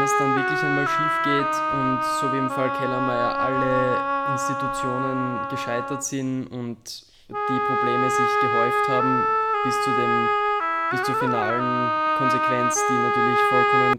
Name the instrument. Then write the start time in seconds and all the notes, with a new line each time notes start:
cor anglais
Already playing: G#4
0.37 F#4
0.87 E4
1.39 D#4
2.50 C#4
7.33 G#4
8.99 A4
9.54 G#4
10.60 E4
10.92 F#4
11.04 G#4
11.13 A4
11.21 B4
11.27 A4
11.33 G#4
11.42 F#4
11.51 E4
11.59 D#4
12.76 G#4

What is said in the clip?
es dann wirklich einmal schief geht und so wie im Fall Kellermeier alle Institutionen gescheitert sind und die Probleme sich gehäuft haben bis zu dem bis zur finalen Konsequenz, die natürlich vollkommen